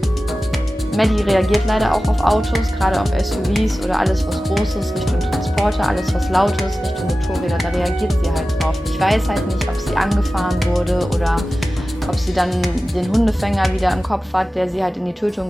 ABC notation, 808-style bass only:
X:1
M:4/4
L:1/16
Q:"Swing 16ths" 1/4=119
K:Ebm
V:1 name="808-style bass" clef=bass
B,,,2 z B,,,2 z A,,, z2 B,,, z B,,,2 F,,,2 z | B,,,2 z B,,,2 z A,,, z2 B,,, z B,,,2 F,,,2 z | E,,2 z E,,2 z D,, z2 E,, z E,,2 B,,,2 z | E,,2 z E,,2 z D,, z2 E,, z E,,2 B,,,2 z |
B,,,2 z B,,,2 z A,,, z2 B,,, z B,,,2 F,,,2 z | B,,,2 z B,,,2 z A,,, z2 A,,, z B,,, z B,,,2 z | E,,2 z E,,2 z D,, z2 E,, z E,,2 B,,,2 z |]